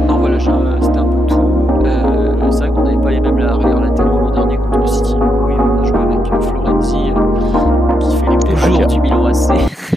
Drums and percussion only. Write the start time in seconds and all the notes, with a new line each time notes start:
0.09 tambourine
0.33 tambourine
0.47 tambourine
0.58 tambourine
0.82 tambourine
0.96 tambourine
1.06 tambourine
1.31 tambourine
1.44 tambourine
1.55 tambourine
1.69 tambourine
1.79 tambourine
1.93 tambourine
2.04 tambourine
2.28 tambourine
2.42 tambourine
2.53 tambourine
2.77 tambourine
2.91 tambourine
3.02 tambourine
3.26 tambourine
3.40 tambourine
3.50 tambourine
3.64 tambourine
3.75 tambourine
3.88 tambourine
3.99 tambourine
4.13 tambourine
4.24 tambourine
4.37 tambourine
4.48 tambourine
4.61 tambourine
4.72 tambourine
4.86 tambourine
4.97 tambourine
5.21 tambourine
5.35 tambourine
5.46 tambourine
5.59 tambourine
5.70 tambourine
5.84 tambourine
5.94 tambourine
6.19 tambourine
6.32 tambourine
6.43 tambourine
6.67 tambourine
6.81 tambourine
6.92 tambourine
7.16 tambourine
7.30 tambourine
7.41 tambourine
7.54 tambourine
7.65 tambourine
7.79 tambourine
7.89 tambourine
8.14 tambourine
8.27 tambourine
8.38 tambourine
8.63 tambourine
8.76 tambourine
8.87 tambourine
9.11 tambourine
9.25 tambourine
9.36 tambourine
9.50 tambourine
9.60 tambourine